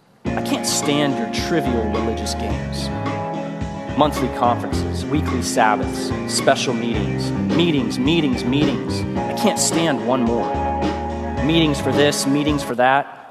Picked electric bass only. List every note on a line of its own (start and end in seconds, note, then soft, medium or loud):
0.27 0.52 A#1 medium
0.68 0.93 A#1 medium
1.66 2.46 D#2 medium
2.50 2.88 C#2 medium
2.92 3.17 G#1 medium
4.03 4.28 C#2 medium
4.44 4.57 G#1 medium
4.72 4.98 F2 medium
5.14 5.39 F2 medium
6.10 6.90 A#2 medium
6.94 7.32 C2 medium
7.35 7.61 G2 medium
8.47 8.72 C2 medium
8.88 9.01 G2 medium
9.16 9.41 A#1 medium
9.56 9.82 A#1 medium
10.54 11.33 D#2 medium
11.37 11.75 C#2 loud
11.80 12.04 G#1 medium